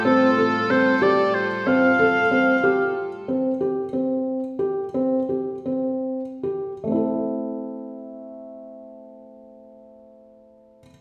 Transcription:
X:1
M:5/8
L:1/8
Q:1/4=86
K:Am
V:1 name="Oboe"
A2 c d c | f4 z | z4 z | z4 z |
z4 z | z4 z |]
V:2 name="Felt piano"
C A C G2 | C A C G2 | C G C2 G | C G C2 G |
[A,CEA]4- [A,CEA]- | [A,CEA]4- [A,CEA] |]
V:3 name="String section"
[A,,G,FA]4- [A,,G,FA]- | [A,,G,FA]4- [A,,G,FA] | z4 z | z4 z |
z4 z | z4 z |]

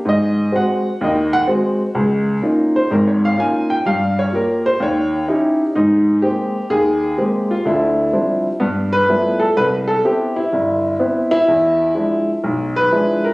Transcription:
X:1
M:4/4
L:1/8
Q:"Swing" 1/4=126
K:Ebmix
V:1 name="Upright piano"
e2 _g2 e g z2 | z3 c (3B d f a g | f d B c d2 z2 | [K:Cphr] E2 G2 A2 z F |
=E3 z =B, =B2 =A | =B =A G =E3 z E- | =E3 z2 =B2 _B |]
V:2 name="Upright piano"
A,,2 [A,C_G] z [E,,E,]2 [A,CG] z | D,,2 [B,DEF] z [A,,,A,,]2 [B,DEF] z | [G,,G,]2 [B,FG] z E,,2 [DE_FG] z | [K:Cphr] A,,2 [A,B,C] z E,,2 [A,B,CG] z |
[=D,,=D,]2 [F,G,C=D=E] z G,,2 [F,G,=A,=B,E] z | C,,2 [=B,C=E] z G,,,2 [B,CE] z | =E,,2 [F,^G,=D=E] z =B,,,2 [F,G,DE] z |]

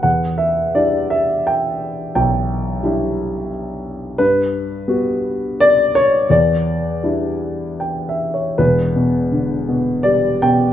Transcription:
X:1
M:3/4
L:1/8
Q:1/4=85
K:Em
V:1 name="Grand piano"
f e d e g2 | g4 z2 | B4 d ^c | d4 (3g e ^c |
B4 d g |]
V:2 name="Grand piano" clef=bass
E,,2 [G,DE]4 | B,,,2 [G,DE]4 | G,,2 [G,B,F]4 | E,,2 [G,DE]4 |
[E,,,E,,] B,, D, B,, G, B,, |]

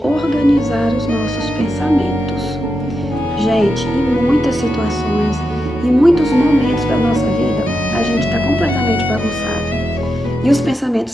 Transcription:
X:1
M:3/4
L:1/8
Q:1/4=118
K:G#m
V:1 name="Violin"
B2 c2 d2 | A4- A z | G2 A2 B2 | F4- F z |
A2 B2 c2 | d2 e2 f2 | d2 e c B c |]
V:2 name="Cello"
A,6- | A,6 | B,6- | B,6 |
C2 B,2 A, G, | F, A, G,2 F, A, | G,4 G,2 |]
V:3 name="Felt piano" clef=bass
G,, A, D, A, D, A, | F,, C C, C C, C | E,, E B,, E B,, E | D,, F D, F D, F |
G,, D D, D D, D | F,, F C, F C, F | E,, G B,, G B,, G |]
V:4 name="Double bass" clef=bass
G,,,6 | F,,,6 | E,,,6 | D,,6 |
G,,,6 | F,,,6 | E,,,6 |]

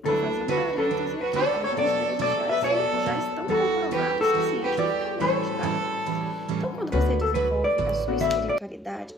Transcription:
X:1
M:4/4
L:1/8
Q:"Swing" 1/4=140
K:D
V:1 name="Hollow-body jazz guitar"
A2 B A2 B d c | d2 d e d3 z | A2 B A2 B d2 | c6 z2 |
B A B d3 e d |]
V:2 name="Fiddle"
D2 F D2 F A A | A2 A B A3 z | F2 G F2 G G2 | A6 z2 |
z8 |]
V:3 name="Steel-string acoustic guitar"
[D,F,B,FB] z [D,F,B,FB] z [D,F,B,FB] z [D,F,B,FB] z | [B,,F,A,DF] z [B,,F,A,DF] z [B,,F,A,DF] z [B,,F,A,DF] z | [E,G,B,F] z [E,G,B,F] z [E,G,B,F] z [E,G,B,F] z | [A,,E,G,CEA] z [A,,E,G,CEA] z [A,,E,G,CEA] z [A,,E,G,CEA] z |
[D,F,B,FB] z [D,F,B,FB] z [D,F,B,FB] z [D,F,B,FB] z |]
V:4 name="Upright piano"
[D,,D,F,EB]3 [F,A,Fc]4- [F,A,Fc] | [B,,F,A,DA]4- [B,,F,A,DA] [F,B,B]3 | [E,,E,G,Bf]4 [E,EG]4 | [A,,E,G,CB]8 |
[A,B,DF] z4 [A,B,DF]3 |]
V:5 name="Upright bass" clef=bass
z8 | z8 | z8 | z8 |
D,,4 A,,,4 |]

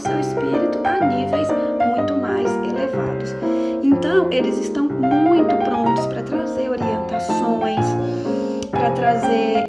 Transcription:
X:1
M:4/4
L:1/16
Q:"Swing" 1/4=124
K:Cm
V:1 name="Upright piano"
g2 B2 d2 g2 f2 e2 d2 f2 | e2 G2 B2 c6 z4 | [K:Fm] z8 z f g f e f g a | b e z6 =a2 f2 a2 g2 |
a2 z6 a2 f2 g2 f2 |]
V:2 name="Upright piano"
C,,4 [B,CDE]2 z2 [G,,,G,,]4 [B,CDE]2 z2 | G,,4 [G,B,F]2 z2 C,,4 [B,C=E]2 z2 | [K:Fm] [F,,F,]4 [A,B,EFG]2 z2 C,,4 [A,B,EFG]2 z2 | C,,4 [B,CE]2 z2 F,,4 [F,=A,E]2 z2 |
[B,,,B,,]4 [A,B,CD]2 z2 [F,,,F,,]4 [A,B,CD]2 z2 |]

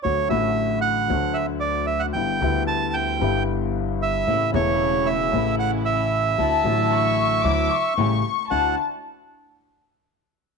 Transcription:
X:1
M:4/4
L:1/16
Q:1/4=114
K:D
V:1 name="Violin section"
z16 | z16 | z16 | a4 c'4 d'2 c'6 |
a2 z12 z2 |]
V:2 name="Bandoneon"
c2 e4 f4 e2 d2 e f | g4 a2 g4 z4 e2- | e2 c4 e4 f2 e4- | e12 z4 |
f2 z12 z2 |]
V:3 name="String section"
z16 | z16 | [A,CE]2 [A,CE]6 [A,CE]8 | [F,DE]2 [F,DE]6 [F,DE]2 z2 [A,CG]2 z2 |
[DEF]2 z12 z2 |]
V:4 name="Upright piano" clef=bass
[D,,D,F,A,F]2 [A,,,A,,D,F,A,F]6 [D,,D,F,A,F]8 | [G,,,G,,D,G,B,E]2 [D,,D,G,B,E]6 [G,,,G,,D,G,B,E]8 | [A,,,A,,C,E,A,E]2 [E,,,E,,C,E,A,E]6 [A,,,A,,C,E,A,E]8 | [D,,D,F,A,E]2 [A,,,A,,D,F,A,E]6 [D,,D,F,A,E]2 z2 [A,,,A,,C,G,A,E]2 z2 |
[D,,DEF]2 z12 z2 |]
V:5 name="Upright bass" clef=bass
D,,2 A,,,6 D,,8 | G,,,2 D,,6 G,,,8 | A,,,2 E,,,6 A,,,8 | D,,2 A,,,6 D,,2 z2 A,,,2 z2 |
D,,2 z12 z2 |]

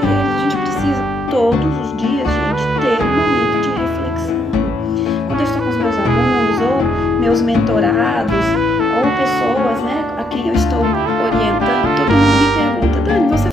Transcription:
X:1
M:6/8
L:1/16
Q:3/8=80
K:D
V:1 name="Trumpet"
G4 F2 G4 z2 | z6 D2 B2 A2 | ^G6 E4 z2 | z6 C2 B2 A2 |
^G4 F2 G4 z2 | z6 E2 B2 A2 | F4 C2 D4 z2 | [K:Dm] z2 A G A2 F2 G2 A2 |
B6 z6 |]
V:2 name="Trumpet"
z12 | z12 | z12 | z12 |
z12 | z12 | z12 | [K:Dm] z2 F E F2 D2 E2 F2 |
G6 z6 |]
V:3 name="Nylon-string guitar"
[G,,D,G,B,DG]4 [G,B,DG]2 [G,,D,G,B,DG]4 [G,B,DG]2 | [D,A,DF]4 [D,A,DF]2 [D,A,DF]4 [A,DF]2 | [E,,B,,E,^G,B,E]4 [E,G,B,E]2 [E,,B,,E,G,B,E]4 [E,G,B,E]2 | [A,,E,A,CE]4 [E,A,CE]2 [A,,E,A,CE]4 [A,CE]2 |
[E,,B,,E,^G,DE]4 [E,G,DE]2 [E,,B,,E,G,DE]4 [E,G,DE]2 | [A,,E,B,CE]4 [E,B,CE]2 [A,,E,B,CE]4 [B,CE]2 | [D,A,DF]4 [D,A,DF]2 [D,A,DF]4 [A,DF]2 | [K:Dm] [D,A,DF]2 [A,DF]2 [D,A,DF]2 [D,A,DF]2 [D,A,DF]2 [A,DF]2 |
[G,,D,G,B,DG]2 [G,B,DG]2 [G,B,DG]2 [G,,D,G,B,DG]2 [G,B,DG]2 [G,B,DG]2 |]
V:4 name="Upright bass" clef=bass
G,,,2 z4 G,,,6 | D,,2 z4 D,,6 | E,,2 z4 E,,6 | A,,,2 z4 A,,,6 |
E,,,2 z4 E,,,6 | A,,,2 z4 A,,,6 | z12 | [K:Dm] D,,6 A,,,4 D,2 |
G,,,6 D,,4 G,,,2 |]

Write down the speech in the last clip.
eles, a gente precisa todos os dias, gente, ter um momento de reflexão. Quando eu estou com os meus alunos ou meus mentorados ou pessoas, né, a quem eu estou orientando, todo mundo me pergunta: Dani, você